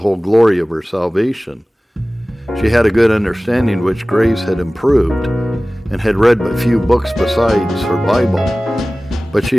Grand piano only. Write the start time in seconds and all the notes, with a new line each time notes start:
2.48 C#4 F4 F#4 A#4
3.59 C#4 F4 F#4 A#4
4.11 C#4 F4 F#4 C#5
5.10 B3 D#4 F#4 A#4
6.39 B3 D#4 F#4 A#4
7.05 D#5
7.19 F4 F#4 C#5
7.38 A#4
7.51 G#4
7.69 C#4 F4 F#4 G#4
7.83 C#4 F4 G#4
8.04 A#4
8.17 C#5
8.37 G#4 C#5 E5
8.66 C4 C#4 E4 G#4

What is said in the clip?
whole glory of her salvation. She had a good understanding which grace had improved, and had read but few books besides her Bible. But she